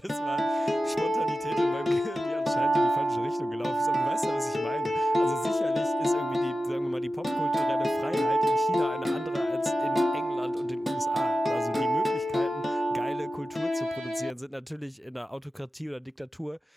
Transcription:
0.09 1.59 D4 medium
0.38 1.63 E4 medium
0.68 1.03 G#4 medium
0.97 1.28 A4 medium
1.28 1.58 A4 medium
1.52 2.73 G#4 medium
1.57 1.85 F4 medium
1.86 2.22 F4 medium
2.16 2.81 E4 medium
2.46 3.64 D4 medium
2.75 4.00 F4 medium
3.65 5.14 D4 medium
3.94 5.21 E4 medium
4.23 4.61 G#4 medium
4.55 4.85 A4 medium
4.85 6.02 A4 medium
5.15 5.51 F4 medium
5.45 6.10 E4 medium
5.76 7.24 D4 medium
6.04 6.34 F4 medium
6.35 7.60 F4 medium
7.24 8.74 D4 medium
7.24 riq medium
7.54 8.80 E4 medium
7.54 riq soft
7.85 8.19 G#4 medium
8.13 8.42 A4 medium
8.13 riq medium
8.43 9.60 A4 medium
8.47 riq soft
8.74 9.05 F4 medium
8.74 riq soft
9.05 9.41 F4 medium
9.05 riq medium
9.35 10.02 E4 medium
9.66 10.86 D4 medium
9.96 11.22 F4 medium
9.96 riq medium
10.57 riq soft
10.86 12.35 D4 medium
10.86 riq soft
11.16 12.40 E4 medium
11.16 riq soft
11.45 11.80 G#4 medium
11.74 12.05 A4 medium
11.74 riq medium
12.05 13.22 A4 medium
12.05 riq soft
12.34 13.61 F4 medium
12.34 riq soft
12.64 14.13 D4 medium
13.54 14.30 E4 medium

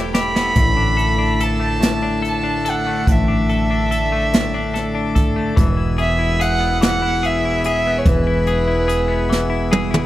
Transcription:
0.00 0.52 E1 medium
0.00 0.52 E3 medium
0.00 0.80 E3 medium
0.00 5.53 A3 soft
0.00 0.35 B3 soft
0.00 0.76 E4 soft
0.00 0.13 G4 soft
0.00 0.52 G4 medium
0.14 0.65 G4 soft
0.14 1.45 B5 medium
0.14 snare medium
0.36 0.65 B3 soft
0.36 snare medium
0.56 3.03 A1 medium
0.56 1.79 A2 medium
0.56 5.54 D3 soft
0.56 3.05 E4 medium
0.56 kick medium
0.56 closed hi-hat medium
0.77 1.17 D4 soft
0.97 1.40 A4 medium
0.97 closed hi-hat soft
1.18 2.01 D4 soft
1.40 2.21 A4 medium
1.40 2.26 A5 medium
1.40 closed hi-hat medium
1.60 2.85 A3 soft
1.80 3.06 A2 medium
1.80 snare medium
1.80 closed hi-hat medium
2.03 2.42 D4 medium
2.22 2.64 A4 medium
2.22 closed hi-hat soft
2.28 2.71 A5 medium
2.44 3.27 D4 soft
2.65 3.48 A4 soft
2.65 closed hi-hat medium
2.70 3.13 F#5 medium
2.87 4.11 A3 soft
3.07 5.53 A1 medium
3.07 4.32 A2 medium
3.07 5.55 D4 medium
3.07 5.18 E5 medium
3.07 kick medium
3.07 closed hi-hat medium
3.28 3.69 D4 soft
3.49 3.90 A4 soft
3.49 closed hi-hat soft
3.71 4.53 D4 soft
3.91 4.73 A4 soft
3.91 closed hi-hat medium
4.12 5.35 A3 soft
4.33 5.66 A2 medium
4.33 snare loud
4.33 closed hi-hat medium
4.54 4.93 D4 medium
4.74 5.14 A4 medium
4.74 snare soft
4.74 closed hi-hat medium
4.95 5.65 D4 medium
5.15 5.65 A4 soft
5.15 kick medium
5.15 closed hi-hat medium
5.36 5.65 A3 soft
5.56 8.02 E1 medium
5.56 10.06 B2 medium
5.56 6.81 E3 medium
5.56 10.06 G#3 medium
5.56 10.06 E4 medium
5.56 kick loud
5.56 closed hi-hat medium
5.77 6.18 E4 soft
5.98 6.39 G#4 medium
5.98 6.43 E5 medium
5.98 closed hi-hat soft
6.19 7.02 E4 soft
6.40 7.23 G#4 medium
6.40 6.82 F#5 medium
6.40 closed hi-hat medium
6.60 7.87 B3 soft
6.81 8.06 E3 medium
6.81 7.28 F#5 medium
6.81 snare medium
6.81 closed hi-hat medium
7.02 7.45 E4 medium
7.23 7.65 G#4 medium
7.23 7.66 E5 medium
7.23 closed hi-hat soft
7.45 8.27 E4 soft
7.64 8.47 G#4 medium
7.64 8.00 E5 medium
7.64 closed hi-hat medium
7.87 9.08 B3 soft
7.99 8.11 C#5 medium
8.06 10.06 E1 medium
8.06 9.29 E3 medium
8.06 9.75 B4 medium
8.06 kick loud
8.06 closed hi-hat medium
8.27 8.67 E4 medium
8.47 8.88 G#4 medium
8.47 closed hi-hat soft
8.68 9.49 E4 soft
8.88 9.71 G#4 medium
8.88 closed hi-hat medium
9.08 10.06 B3 soft
9.30 10.06 E3 medium
9.30 snare medium
9.50 9.90 E4 medium
9.71 10.06 G#4 medium
9.71 high tom medium
9.91 10.06 E4 soft
9.91 mid tom medium

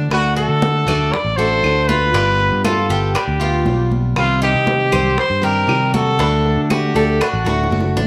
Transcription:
0.00 0.10 A3 soft
0.00 0.10 D4 medium
0.00 0.11 D4 medium
0.00 0.11 F#4 medium
0.10 0.47 D2 medium
0.10 0.86 D3 medium
0.10 0.86 A3 medium
0.10 0.87 D4 medium
0.10 0.35 F#4 loud
0.10 0.85 F#4 medium
0.10 high bongo medium
0.10 high conga soft
0.10 claves medium
0.36 0.86 F#4 medium
0.36 1.14 A4 loud
0.36 high bongo soft
0.36 high conga soft
0.49 0.85 D3 medium
0.62 high bongo medium
0.62 high conga loud
0.87 1.11 D2 medium
0.87 1.12 A3 medium
0.87 1.12 D4 medium
0.87 1.11 F#4 medium
0.87 1.37 D5 medium
0.87 high bongo soft
0.87 high conga soft
0.87 low conga medium
0.87 claves medium
1.12 1.38 D5 loud
1.12 muted steel-string acoustic guitar stroke medium
1.12 high bongo medium
1.12 high conga soft
1.12 low conga medium
1.25 1.61 A1 medium
1.37 1.63 A3 medium
1.37 1.63 D4 medium
1.37 1.62 F#4 medium
1.37 1.87 A4 medium
1.37 1.89 C5 loud
1.37 high bongo soft
1.37 high conga soft
1.63 2.11 D2 loud
1.63 2.13 D3 soft
1.63 2.13 A3 medium
1.63 2.14 D4 medium
1.63 2.14 F#4 medium
1.63 high bongo soft
1.63 low bongo medium
1.63 high conga soft
1.63 claves medium
1.88 2.13 F4 medium
1.88 2.64 B4 loud
1.88 high conga medium
2.14 2.50 G1 loud
2.14 2.92 G3 medium
2.14 2.90 B3 medium
2.14 2.63 D4 medium
2.14 2.88 F4 medium
2.14 high bongo medium
2.14 high conga soft
2.40 high bongo soft
2.40 high conga soft
2.52 2.88 G2 medium
2.64 2.89 F4 medium
2.64 3.12 A4 medium
2.64 high bongo medium
2.64 high conga medium
2.64 claves medium
2.89 3.14 G1 medium
2.89 3.14 B3 medium
2.89 3.14 F4 medium
2.89 3.15 G4 medium
2.89 high bongo soft
2.89 high conga soft
3.14 3.40 D4 medium
3.14 3.87 G4 medium
3.14 muted steel-string acoustic guitar stroke medium
3.14 high bongo medium
3.14 high conga soft
3.14 claves medium
3.28 3.64 D2 medium
3.40 3.66 B3 medium
3.40 3.65 F4 medium
3.40 3.90 F4 medium
3.40 high bongo soft
3.40 high conga soft
3.65 4.14 B1 loud
3.65 4.15 G3 medium
3.65 4.16 B3 medium
3.65 4.17 F4 medium
3.65 high bongo soft
3.65 low bongo medium
3.65 high conga medium
3.91 high conga medium
4.16 4.52 C2 loud
4.16 4.91 C3 medium
4.16 4.92 D#3 medium
4.16 4.92 G3 medium
4.16 4.91 C4 medium
4.16 4.40 F4 loud
4.16 4.91 G4 medium
4.16 high bongo medium
4.16 claves medium
4.42 4.91 D#4 medium
4.42 5.15 G4 loud
4.42 high bongo soft
4.42 high conga soft
4.55 4.91 C3 medium
4.67 high bongo medium
4.67 high conga medium
4.92 5.17 C2 medium
4.92 5.16 D#3 medium
4.92 5.17 G3 medium
4.92 5.17 C4 medium
4.92 5.17 G4 medium
4.92 5.42 C5 medium
4.92 high bongo soft
4.92 high conga soft
4.92 low conga medium
4.92 claves medium
5.17 5.45 C5 loud
5.17 muted steel-string acoustic guitar stroke medium
5.17 high bongo medium
5.17 high conga soft
5.30 5.66 G2 medium
5.42 5.66 D#3 medium
5.42 5.67 G3 medium
5.42 5.67 C4 medium
5.42 5.67 G4 medium
5.42 5.92 G4 medium
5.42 5.94 A#4 loud
5.42 high bongo soft
5.42 high conga soft
5.67 6.16 C3 loud
5.67 6.18 D#3 medium
5.67 6.18 G3 medium
5.67 6.19 C4 medium
5.67 6.19 G4 medium
5.67 high bongo soft
5.67 low bongo medium
5.67 high conga soft
5.67 claves medium
5.94 6.19 F#4 medium
5.94 6.60 A4 loud
5.94 high conga medium
6.18 6.55 D2 loud
6.18 6.94 D3 medium
6.18 6.94 A3 medium
6.18 6.68 D4 medium
6.18 6.95 D4 medium
6.18 6.93 F#4 medium
6.18 high bongo medium
6.18 high conga soft
6.45 high bongo soft
6.45 high conga soft
6.57 6.94 D3 medium
6.63 6.73 A4 medium
6.70 6.95 F#4 medium
6.70 7.24 G4 medium
6.70 high bongo medium
6.70 high conga medium
6.70 claves medium
6.94 7.19 D2 medium
6.94 7.20 A3 medium
6.94 7.20 D4 medium
6.94 7.19 F#4 medium
6.94 7.20 A4 medium
6.94 high bongo soft
6.94 high conga soft
7.21 7.46 D4 medium
7.21 7.98 F#4 medium
7.21 high bongo medium
7.21 high conga soft
7.21 claves medium
7.33 7.45 A1 medium
7.45 7.69 D1 medium
7.45 7.70 A3 medium
7.45 7.70 D4 medium
7.45 7.70 F#4 medium
7.45 7.95 F#4 medium
7.45 high bongo medium
7.45 high conga soft
7.64 low bongo medium
7.70 7.94 F#1 medium
7.70 8.06 D3 medium
7.70 8.06 A3 soft
7.70 8.06 D4 medium
7.70 8.06 F#4 medium
7.70 high conga medium
7.80 low bongo medium
7.96 8.06 A1 medium
7.96 8.06 D4 medium
7.96 low bongo medium
7.96 high conga medium

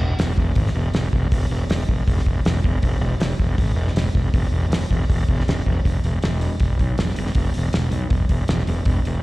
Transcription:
0.00 0.13 E1 medium
0.19 0.32 E1 medium
0.19 snare loud
0.19 open hi-hat medium
0.38 0.51 E1 medium
0.38 kick medium
0.55 0.69 G#1 medium
0.55 kick loud
0.55 open hi-hat medium
0.67 snare soft
0.75 0.88 E1 medium
0.94 1.07 E1 medium
0.94 snare medium
0.94 open hi-hat medium
1.13 1.26 E1 medium
1.13 kick medium
1.32 1.45 E1 medium
1.32 kick loud
1.32 open hi-hat medium
1.50 1.63 E1 medium
1.69 1.82 E1 medium
1.69 snare loud
1.69 open hi-hat medium
1.89 2.02 E1 medium
1.89 kick medium
2.07 2.20 E1 loud
2.07 kick loud
2.07 open hi-hat medium
2.19 snare soft
2.26 2.39 E1 medium
2.26 kick medium
2.45 2.58 E1 medium
2.45 snare loud
2.45 open hi-hat medium
2.64 2.77 E1 loud
2.64 kick medium
2.82 2.96 E1 loud
2.82 kick loud
2.82 open hi-hat medium
3.01 3.14 E1 loud
3.19 3.32 E1 medium
3.19 snare loud
3.19 open hi-hat medium
3.40 3.52 E1 medium
3.40 kick medium
3.58 3.71 G#1 loud
3.58 kick loud
3.58 open hi-hat medium
3.75 3.89 E1 medium
3.88 snare soft
3.94 4.08 E1 medium
3.94 snare loud
3.94 open hi-hat medium
4.15 4.28 E1 medium
4.15 kick medium
4.34 4.46 E1 medium
4.34 kick loud
4.34 open hi-hat medium
4.52 4.65 E1 medium
4.70 4.83 E1 medium
4.70 snare loud
4.70 open hi-hat medium
4.90 5.03 E1 medium
4.90 kick medium
5.10 5.22 E1 medium
5.10 kick loud
5.10 open hi-hat medium
5.29 5.41 E1 medium
5.29 kick medium
5.40 snare soft
5.48 5.60 E1 medium
5.48 snare loud
5.48 open hi-hat medium
5.66 5.79 E1 medium
5.66 kick medium
5.85 5.97 E1 medium
5.85 kick loud
5.85 open hi-hat medium
6.04 6.16 E1 medium
6.04 open hi-hat medium
6.23 6.47 E1 medium
6.23 snare loud
6.23 open hi-hat medium
6.41 open hi-hat soft
6.60 6.73 E1 medium
6.60 kick loud
6.60 open hi-hat medium
6.79 6.91 B1 medium
6.79 kick medium
6.79 open hi-hat medium
6.98 7.10 E1 medium
6.98 snare medium
6.98 open hi-hat medium
7.09 snare soft
7.16 7.29 E1 medium
7.16 open hi-hat medium
7.27 snare soft
7.35 7.48 E1 loud
7.35 kick loud
7.35 open hi-hat medium
7.54 7.68 E1 medium
7.54 open hi-hat medium
7.73 7.86 E1 medium
7.73 snare loud
7.73 open hi-hat medium
7.91 8.04 B1 medium
7.91 open hi-hat medium
8.10 8.23 E1 medium
8.10 kick loud
8.10 open hi-hat medium
8.29 8.42 E1 medium
8.29 kick medium
8.29 open hi-hat medium
8.48 8.61 E1 medium
8.48 snare loud
8.48 open hi-hat medium
8.59 snare soft
8.67 8.80 E1 medium
8.67 open hi-hat medium
8.85 8.98 E1 medium
8.85 kick loud
8.85 open hi-hat medium
9.05 9.18 E1 medium
9.05 open hi-hat medium

